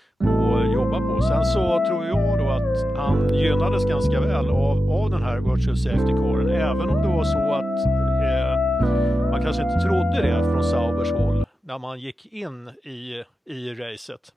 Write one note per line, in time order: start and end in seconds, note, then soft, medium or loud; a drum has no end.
0.21 1.14 A1 medium
0.21 3.03 G3 medium
0.21 3.04 A3 soft
0.21 3.05 C4 medium
0.25 3.06 E4 soft
0.25 0.74 A4 medium
0.25 3.07 A4 medium
0.73 1.21 C5 medium
1.19 1.62 B1 medium
1.19 1.66 E5 medium
1.67 2.11 E5 loud
1.67 muted fingered electric bass stroke soft
2.14 3.05 A1 medium
2.14 2.65 D5 medium
2.63 3.12 C5 medium
3.06 4.00 G1 medium
3.06 5.89 G3 medium
3.06 5.90 B3 soft
3.06 5.91 D4 medium
3.11 5.92 F4 soft
3.11 5.93 A4 medium
3.11 5.00 B4 medium
4.04 4.53 D2 medium
4.52 5.43 G1 medium
5.47 5.90 B1 medium
5.91 6.85 C2 medium
5.91 8.74 G3 medium
5.91 8.75 C4 medium
5.91 8.76 D4 medium
5.96 8.77 E4 medium
5.96 6.46 A4 medium
5.96 8.78 C5 medium
6.44 6.94 C5 medium
6.90 7.33 D2 medium
6.90 7.86 E5 medium
7.38 muted fingered electric bass stroke soft
7.85 8.76 C2 medium
7.85 8.83 E5 medium
8.79 9.71 B1 medium
8.79 10.22 A3 medium
8.79 10.21 B3 medium
8.79 10.22 D4 medium
8.79 10.24 F4 medium
8.79 10.24 B4 medium
8.79 9.23 D5 loud
9.22 9.31 E5 medium
9.30 10.19 F5 medium
9.76 10.19 F2 medium
10.18 11.44 G#3 medium
10.18 10.27 C#5 medium
10.22 11.14 E2 medium
10.22 11.44 B3 medium
10.22 11.44 D4 medium
10.22 11.44 E4 medium
10.22 10.30 A4 soft
10.22 11.31 D5 medium
10.32 11.44 B4 medium
11.19 11.44 G#1 medium